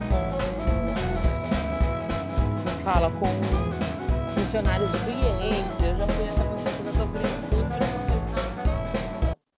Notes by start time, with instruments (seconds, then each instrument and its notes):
Already playing: upright bass B1
0.00 steel-string acoustic guitar B3 D#4 F#4, tenor saxophone D#4, upright piano F#5, snare
0.08 upright bass A1, steel-string acoustic guitar A2 E3 A3 C#4 E4, clean electric guitar A2 E3, tenor saxophone E4, upright piano C#5 E5 A5, kick, snare
0.27 steel-string acoustic guitar A3 C#4 E4, upright piano C#5 A5, snare
0.32 tenor saxophone C#4
0.37 upright bass G#1, clean electric guitar A2 F#3, steel-string acoustic guitar E3 A3 C#4, upright piano C#5 E5 A5, snare, hi-hat pedal
0.56 steel-string acoustic guitar A3 C#4 E4, tenor saxophone E4, upright piano C#5 E5 A5, snare
0.66 upright bass F#1, steel-string acoustic guitar A2 E3 A3 C#4 E4, clean electric guitar A2 E3, upright piano C#5 E5 A5, kick, snare
0.85 steel-string acoustic guitar A3 C#4 E4, upright piano C#5 E5 A5, snare
0.94 upright bass E1, clean electric guitar A2 F#3, steel-string acoustic guitar E3 A3 E4, tenor saxophone F#4, upright piano C#5 E5 A5, snare, hi-hat pedal
1.13 steel-string acoustic guitar A3 C#4 E4, tenor saxophone E4, upright piano C#5 E5 A5, snare
1.19 upright piano B4, snare
1.23 upright bass E2, steel-string acoustic guitar E2 B2 E3 G#3 B3 E4, clean electric guitar E2 B2, upright piano E5 G#5, kick, snare
1.42 steel-string acoustic guitar E3 G#3 B3 E4, upright piano B4 E5 G#5, snare
1.51 upright bass D2, clean electric guitar E2 C#3, steel-string acoustic guitar E3 G#3 B3 E4, upright piano B4 G#5, snare, hi-hat pedal
1.70 steel-string acoustic guitar E3 G#3 B3 E4, upright piano B4 E5 G#5, snare
1.80 steel-string acoustic guitar E2 B2 E3 G#3 B3 E4, upright bass E2, clean electric guitar E2 B2, upright piano B4 E5 G#5, kick, snare
1.99 steel-string acoustic guitar E3 G#3 B3 E4, upright piano B4 E5 G#5, snare
2.09 clean electric guitar E2 C#3, upright bass F#2, steel-string acoustic guitar E3 G#3 B3 E4, upright piano B4 G#5, snare, hi-hat pedal
2.27 steel-string acoustic guitar E3 G#3 B3 E4, upright piano B4 E5 G#5, snare
2.33 steel-string acoustic guitar E2, snare
2.37 clean electric guitar E2 B2, upright bass G#2, steel-string acoustic guitar B2 E3 G#3 B3 E4, upright piano B4 E5 G#5, kick, snare
2.55 steel-string acoustic guitar E3 G#3 B3 E4, upright piano B4 E5 G#5, snare
2.65 clean electric guitar E2 C#3, upright bass E2, steel-string acoustic guitar E3 G#3 B3 E4, upright piano B4 E5 G#5, snare, hi-hat pedal
2.84 steel-string acoustic guitar E3 G#3 B3 E4, upright piano B4 E5 G#5, snare
2.94 steel-string acoustic guitar E2 B2 E3 G#3 B3 E4, clean electric guitar E2 B2, upright bass F#2, upright piano B4 E5 G#5, kick, snare
3.13 steel-string acoustic guitar E3 G#3 B3 E4, upright piano B4 E5 G#5
3.22 clean electric guitar E2 C#3, upright bass G#2, steel-string acoustic guitar E3 G#3 B3 E4, upright piano B4 E5 G#5, snare, hi-hat pedal
3.41 steel-string acoustic guitar E3 G#3 B3 E4, upright piano B4 E5 G#5, snare
3.51 steel-string acoustic guitar E2 B2 E3 G#3 B3 E4, upright bass E2, clean electric guitar E2 B2, tenor saxophone G#4, upright piano B4 E5 G#5, kick, snare
3.69 steel-string acoustic guitar E3 G#3 B3 E4, tenor saxophone F#4, upright piano B4 E5 G#5, snare
3.80 clean electric guitar E2 C#3, steel-string acoustic guitar E3 G#3 B3 E4, tenor saxophone E4, upright piano B4 E5 G#5, snare, hi-hat pedal
3.98 steel-string acoustic guitar E3 G#3 B3 E4, tenor saxophone F#4, upright piano B4 E5 G#5, snare
4.08 upright bass C#2, steel-string acoustic guitar E2 B2 E3 G#3 B3 E4, clean electric guitar E2 B2, tenor saxophone E4, upright piano B4 E5 B5, kick, snare
4.25 steel-string acoustic guitar E3 G#3 B3 E4, upright piano B4 E5 G#5, snare
4.36 upright bass B1, clean electric guitar E2 C#3, steel-string acoustic guitar E3 G#3 B3 E4, upright piano B4 E5 B5, snare, hi-hat pedal
4.53 steel-string acoustic guitar E3 G#3 B3 E4, upright piano B4 E5 G#5, snare
4.64 upright bass A1, steel-string acoustic guitar A2 E3 A3 C#4 E4, clean electric guitar A2 E3, tenor saxophone E4, upright piano C#5 E5 A5, kick, snare
4.82 steel-string acoustic guitar A3 C#4 E4, upright piano C#5 E5 A5, snare
4.92 clean electric guitar A2 F#3, steel-string acoustic guitar E3 A3 C#4 E4, tenor saxophone B3, upright piano C#5 E5 A5, snare, hi-hat pedal
5.10 steel-string acoustic guitar A3 C#4 E4, tenor saxophone E4, upright piano C#5 E5 A5, snare
5.20 upright bass E1, steel-string acoustic guitar A2 E3 A3 C#4 E4, clean electric guitar A2 E3, upright piano C#5 E5 A5, kick, snare
5.38 steel-string acoustic guitar A3 C#4 E4, tenor saxophone G4, upright piano C#5 E5 A5, snare
5.48 clean electric guitar A2, steel-string acoustic guitar E3 A3 C#4 E4, upright piano C#5 E5 A5, snare, hi-hat pedal
5.52 clean electric guitar F#3
5.67 steel-string acoustic guitar A3 C#4 E4, tenor saxophone E4, upright piano C#5 E5 A5, snare
5.77 upright bass E1, steel-string acoustic guitar E2 B2 E3 G#3 B3 E4, clean electric guitar E2, tenor saxophone B3, upright piano B4 E5 G#5, kick, snare
5.82 clean electric guitar B2
5.96 steel-string acoustic guitar E3 G#3 B3 E4, tenor saxophone G#3, upright piano B4 E5 G#5, snare
6.06 clean electric guitar E2, steel-string acoustic guitar E3 G#3 B3 E4, upright piano B4 E5 G#5, snare, hi-hat pedal
6.10 clean electric guitar C#3
6.25 steel-string acoustic guitar E3 G#3 B3 E4, upright piano B4 E5 G#5, snare
6.34 upright bass B1, steel-string acoustic guitar E2 B2 E3 G#3 B3 E4, upright piano B4 E5 G#5, kick, snare
6.38 clean electric guitar E2 B2
6.53 steel-string acoustic guitar E3 G#3 B3 E4, upright piano B4 E5 G#5, snare
6.63 clean electric guitar E2, steel-string acoustic guitar E3 G#3 E4, upright piano B4 E5 G#5, snare, hi-hat pedal
6.67 clean electric guitar C#3
6.82 steel-string acoustic guitar E3 G#3 B3 E4, upright piano B4 E5 G#5, snare
6.90 steel-string acoustic guitar E2 B2 E3, snare
6.94 upright bass E1, clean electric guitar E2 B2, steel-string acoustic guitar G#3 B3 E4, upright piano B4 E5 G#5, kick, snare
7.12 steel-string acoustic guitar E3 G#3 B3 E4, tenor saxophone D4, upright piano B4 E5 G#5, snare
7.22 clean electric guitar E2 C#3, steel-string acoustic guitar E3 G#3 B3 E4, tenor saxophone G3, upright piano B4 G#5, snare, hi-hat pedal
7.33 tenor saxophone D4
7.40 steel-string acoustic guitar E3 G#3 B3 E4, tenor saxophone D4, upright piano B4 E5 G#5, snare
7.51 upright bass C#2, steel-string acoustic guitar E2 B2 E3 G#3 B3 E4, clean electric guitar E2 B2, tenor saxophone G3, upright piano B4 E5 G#5, kick, snare
7.61 tenor saxophone D4
7.69 steel-string acoustic guitar E3 G#3 B3 E4, tenor saxophone B3, upright piano B4 E5 G#5, snare
7.79 upright bass B1, clean electric guitar E2 C#3, steel-string acoustic guitar E3 G#3, upright piano B4 G#5, snare, hi-hat pedal
7.97 steel-string acoustic guitar E3 G#3 B3 E4, upright piano B4 E5 G#5, snare
8.07 upright bass A1, steel-string acoustic guitar A2 E3 A3 C#4 E4, clean electric guitar A2 E3, upright piano C#5 E5 A5, kick, snare
8.26 steel-string acoustic guitar A3 C#4 E4, upright piano C#5 E5 A5, snare
8.35 clean electric guitar A2 F#3, steel-string acoustic guitar E3 A3 C#4, upright piano C#5 E5 A5, snare, hi-hat pedal
8.52 steel-string acoustic guitar A3 C#4 E4, upright piano C#5 E5, snare
8.57 tenor saxophone B3, upright piano A5
8.63 upright bass E1, steel-string acoustic guitar A2 E3 A3 C#4 E4, clean electric guitar A2 E3, tenor saxophone E4, upright piano C#5 E5 A5, kick, snare
8.82 steel-string acoustic guitar A3 C#4 E4, upright piano C#5 E5 A5, snare
8.92 clean electric guitar A2 F#3, steel-string acoustic guitar E3 A3 C#4, upright piano C#5 A5, snare, hi-hat pedal
9.11 steel-string acoustic guitar A3 C#4 E4, upright piano C#5 E5 A5, snare
9.21 upright bass A1, steel-string acoustic guitar A2 E3 A3 C#4 E4, clean electric guitar A2 E3, tenor saxophone E4, upright piano C#5 E5 A5, kick, snare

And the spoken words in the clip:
com é, é como é que fala, com funcionários de clientes. Eu já fui essa pessoa que já sofri muito preconceito na, na profissão.